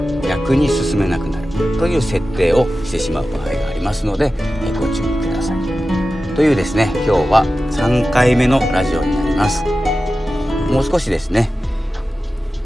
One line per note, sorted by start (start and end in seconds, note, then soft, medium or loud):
0.00 0.20 D3 medium
0.00 0.20 B3 soft
0.00 0.20 F#4 medium
0.00 0.20 D5 medium
0.22 1.54 E3 medium
0.22 1.55 C#4 soft
0.22 1.56 E4 soft
0.22 0.67 B4 medium
0.68 1.57 G#4 medium
1.54 4.32 A2 soft
1.54 4.33 C#4 soft
1.54 4.34 E4 soft
1.60 2.50 A4 medium
2.52 2.98 A4 medium
2.99 3.44 B4 soft
3.46 4.35 C#5 medium
4.39 6.91 A2 soft
4.39 4.81 D5 medium
4.61 5.01 E4 soft
4.82 6.09 C#4 soft
4.82 6.90 C#5 medium
5.03 6.28 E4 soft
5.25 5.47 E3 soft
5.47 5.67 F#3 soft
5.67 5.88 E3 soft
5.89 6.95 F#3 soft
6.11 6.94 E3 soft
6.29 6.73 E4 soft
6.51 6.94 C#4 soft
6.74 6.95 E4 soft
6.94 9.02 D3 medium
6.94 7.75 B4 medium
7.16 7.56 F#4 soft
7.37 8.63 D4 soft
7.57 7.78 F#4 soft
7.78 8.20 B3 soft
7.78 8.19 D5 medium
8.00 8.42 C#4 soft
8.20 8.60 B3 soft
8.20 8.60 E5 medium
8.43 9.46 C#4 soft
8.61 9.44 B3 soft
8.61 9.41 F#5 medium
8.84 9.22 F#4 soft
9.02 9.44 D4 soft
9.24 9.44 F#4 soft
9.43 10.91 E3 medium
9.43 9.84 G#5 medium
9.65 10.06 G#4 soft
9.85 10.26 D4 soft
9.85 10.91 F#5 medium
10.07 10.67 G#4 soft
10.27 10.91 D4 soft
10.49 10.91 E4 soft
10.68 10.91 G#4 soft